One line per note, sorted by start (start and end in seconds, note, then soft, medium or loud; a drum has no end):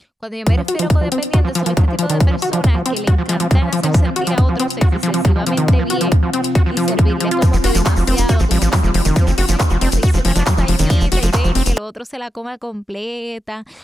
0.47 0.57 F3 medium
0.47 11.78 C4 medium
0.47 kick loud
0.47 closed hi-hat medium
0.57 0.62 F3 loud
0.68 0.76 F#4 medium
0.68 closed hi-hat medium
0.79 0.87 F3 medium
0.79 closed hi-hat medium
0.90 kick loud
0.90 closed hi-hat medium
1.01 1.08 F3 medium
1.07 11.78 F4 medium
1.12 1.19 C4 medium
1.12 closed hi-hat medium
1.23 closed hi-hat medium
1.33 1.41 F#4 medium
1.33 kick loud
1.33 closed hi-hat medium
1.44 1.49 F3 loud
1.55 1.63 F3 loud
1.55 closed hi-hat medium
1.66 1.74 F3 medium
1.66 11.78 F5 medium
1.66 closed hi-hat medium
1.77 1.84 F#3 loud
1.77 kick loud
1.77 closed hi-hat medium
1.88 1.95 F3 medium
1.99 2.06 F3 medium
1.99 closed hi-hat medium
2.10 2.20 D#3 medium
2.10 closed hi-hat medium
2.20 2.31 F3 medium
2.20 kick loud
2.20 closed hi-hat medium
2.31 2.36 F3 loud
2.42 2.50 F#4 medium
2.42 closed hi-hat medium
2.53 2.61 F3 medium
2.53 closed hi-hat medium
2.64 kick loud
2.64 closed hi-hat medium
2.75 2.82 F3 medium
2.86 2.93 C4 medium
2.86 closed hi-hat medium
2.97 closed hi-hat medium
3.07 3.15 F#4 loud
3.07 kick loud
3.07 closed hi-hat medium
3.18 3.23 F3 loud
3.29 3.37 F3 loud
3.29 closed hi-hat loud
3.40 3.48 F3 medium
3.40 closed hi-hat medium
3.51 3.58 F#3 loud
3.51 kick loud
3.51 closed hi-hat medium
3.62 3.69 F3 medium
3.73 3.80 F3 medium
3.73 closed hi-hat medium
3.83 3.94 D#3 medium
3.83 closed hi-hat medium
3.94 4.05 F3 medium
3.94 kick loud
3.94 closed hi-hat medium
4.05 4.10 F3 loud
4.16 4.24 F#4 medium
4.16 closed hi-hat medium
4.27 4.35 F3 medium
4.27 closed hi-hat medium
4.38 kick loud
4.38 closed hi-hat medium
4.49 4.56 F3 medium
4.60 4.67 C4 medium
4.60 closed hi-hat medium
4.70 closed hi-hat medium
4.81 4.89 F#4 loud
4.81 kick loud
4.81 closed hi-hat medium
4.92 4.97 F3 loud
5.03 5.11 F3 loud
5.03 closed hi-hat medium
5.14 5.21 F3 medium
5.14 closed hi-hat medium
5.25 5.32 F#3 loud
5.25 kick loud
5.25 closed hi-hat medium
5.36 5.43 F3 medium
5.47 5.54 F3 medium
5.47 closed hi-hat medium
5.57 5.68 D#3 medium
5.57 closed hi-hat medium
5.68 5.79 F3 medium
5.68 kick loud
5.68 closed hi-hat medium
5.79 5.84 F3 loud
5.90 5.98 F#4 medium
5.90 closed hi-hat medium
6.01 6.08 F3 medium
6.01 closed hi-hat medium
6.12 kick loud
6.12 closed hi-hat medium
6.23 6.30 F3 medium
6.33 6.41 C4 medium
6.33 closed hi-hat medium
6.44 closed hi-hat medium
6.55 6.63 F#4 loud
6.55 kick loud
6.55 closed hi-hat medium
6.66 6.71 F3 loud
6.77 6.89 F3 medium
6.77 closed hi-hat medium
6.88 6.95 F#3 loud
6.88 closed hi-hat medium
6.99 7.09 F3 medium
6.99 kick loud
6.99 closed hi-hat medium
7.10 7.17 F3 medium
7.20 7.31 F3 medium
7.20 closed hi-hat medium
7.31 7.42 F4 medium
7.31 closed hi-hat medium
7.42 7.53 F3 medium
7.42 kick loud
7.42 closed hi-hat medium
7.42 shaker medium
7.53 7.60 F1 medium
7.53 7.58 F3 loud
7.53 shaker soft
7.64 7.70 F1 loud
7.64 7.71 F#4 medium
7.64 open hi-hat loud
7.75 7.81 F1 medium
7.75 7.82 F3 medium
7.75 closed hi-hat medium
7.75 shaker medium
7.86 kick loud
7.86 clap loud
7.86 closed hi-hat medium
7.86 shaker medium
7.96 8.03 F1 medium
7.96 8.04 F3 medium
7.96 shaker soft
8.07 8.14 F1 loud
8.07 8.15 C4 medium
8.07 open hi-hat loud
8.18 8.25 F1 medium
8.18 closed hi-hat medium
8.18 shaker medium
8.29 8.37 F#4 loud
8.29 kick loud
8.29 closed hi-hat medium
8.29 shaker medium
8.39 8.47 A1 medium
8.39 8.45 F3 loud
8.39 shaker soft
8.51 8.57 A1 loud
8.51 8.58 F3 loud
8.51 open hi-hat loud
8.62 8.68 A1 medium
8.62 8.69 F3 medium
8.62 closed hi-hat medium
8.62 shaker medium
8.73 8.80 F#3 loud
8.73 kick loud
8.73 clap loud
8.73 closed hi-hat medium
8.73 shaker medium
8.83 8.90 F1 medium
8.83 8.91 F3 medium
8.83 shaker soft
8.94 9.01 F1 loud
8.94 9.02 F3 medium
8.94 open hi-hat loud
9.05 9.12 F1 medium
9.05 9.16 D#3 medium
9.05 closed hi-hat medium
9.05 shaker medium
9.16 9.26 F3 medium
9.16 kick loud
9.16 closed hi-hat medium
9.16 shaker medium
9.27 9.33 F#1 medium
9.27 9.31 F3 loud
9.27 shaker soft
9.38 9.44 F#1 loud
9.38 9.45 F#4 medium
9.38 open hi-hat loud
9.49 9.55 F#1 medium
9.49 9.56 F3 medium
9.49 closed hi-hat medium
9.49 shaker medium
9.60 kick loud
9.60 clap loud
9.60 closed hi-hat medium
9.60 shaker medium
9.70 9.77 F1 medium
9.70 9.78 F3 medium
9.70 shaker soft
9.81 9.88 F1 loud
9.81 9.89 C4 medium
9.81 open hi-hat loud
9.92 9.99 F1 medium
9.92 closed hi-hat medium
9.92 shaker medium
10.03 10.11 F#4 loud
10.03 kick loud
10.03 closed hi-hat medium
10.03 shaker medium
10.14 10.20 F1 medium
10.14 10.18 F3 loud
10.14 shaker soft
10.25 10.31 F1 loud
10.25 10.32 F3 loud
10.25 open hi-hat loud
10.36 10.42 F1 medium
10.36 10.43 F3 medium
10.36 closed hi-hat medium
10.36 shaker medium
10.46 10.54 F#3 loud
10.46 kick loud
10.46 clap loud
10.46 closed hi-hat medium
10.46 shaker medium
10.57 10.64 F1 medium
10.57 10.65 F3 medium
10.57 shaker soft
10.68 10.75 F1 loud
10.68 10.76 F3 medium
10.68 open hi-hat loud
10.79 10.86 F1 medium
10.79 10.89 D#3 medium
10.79 closed hi-hat medium
10.79 shaker medium
10.90 11.00 F3 medium
10.90 kick loud
10.90 closed hi-hat medium
10.90 shaker medium
11.01 11.07 F1 medium
11.01 11.05 F3 loud
11.01 shaker soft
11.12 11.18 F1 loud
11.12 11.19 F#4 medium
11.12 open hi-hat loud
11.23 11.29 F1 medium
11.23 11.30 F3 medium
11.23 closed hi-hat medium
11.23 shaker medium
11.33 kick loud
11.33 clap loud
11.33 closed hi-hat medium
11.33 shaker medium
11.44 11.51 F1 medium
11.44 11.52 F3 medium
11.44 shaker soft
11.55 11.62 F1 loud
11.55 11.63 C4 medium
11.55 open hi-hat loud
11.66 11.73 F1 medium
11.66 closed hi-hat medium
11.66 shaker medium